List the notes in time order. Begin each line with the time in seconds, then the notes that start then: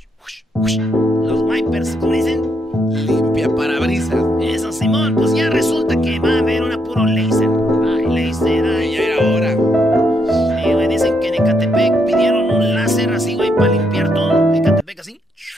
0.55 A2
0.92 C4 E4 A4
1.30 C4 E4 A4
1.66 E2
2.02 C4 E4 A4
2.73 A2
3.08 C4 E4 A4
3.44 C4 E4 A4
3.79 E2
4.12 C4 E4 A4
4.81 A2
5.16 C4 E4 A4
5.53 C4 E4 A4
5.88 E2
6.23 C4 E4 A4
6.95 A2
7.30 C4 E4 A4
7.68 C4 E4 A4
8.05 E2
8.41 C4 E4 A4
8.99 A4
9.18 A2 C5
9.58 C4 E4 A4
9.74 E5
9.92 C4 E4 A4 F5
10.28 E2 E5
10.63 C4 E4 A4 D5
11.01 C5
11.37 A2 D5
11.73 B3 D4 F4 E5
11.93 D5
12.13 B3 D4 F4 E5
12.49 A2 D5
12.86 B3 D4 F4
13.39 A4
13.57 G#2 B4
13.94 E3 D4 E4
14.11 D5
14.30 E3 D4 E4 E5
14.65 G#2 D5